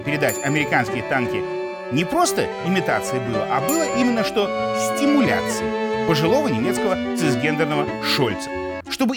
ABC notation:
X:1
M:4/4
L:1/16
Q:1/4=109
K:D
V:1 name="Violin"
a2 a4 a4 a4 a2 | g8 g8 | f8 e4 a4 | f4 f2 g2 a4 a4 |]
V:2 name="Violin"
d2 d4 d4 d4 d2 | e16 | f4 e2 d2 c4 e4 | d4 d4 c4 c4 |]
V:3 name="Cello"
E G F G A2 G E F4 z4 | G A B G A B c2 d2 c B c B d2 | c6 B2 A8 | F A2 G F E D2 F E D F (3E2 F2 E2 |]
V:4 name="Viola" clef=bass
F,4 F,4 F,4 F,4 | G,16 | A,16 | B,8 A,4 C4 |]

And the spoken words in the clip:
передать американские танки не просто имитацией было, а было именно что стимуляцией пожилого немецкого цисгендерного Шольца, чтобы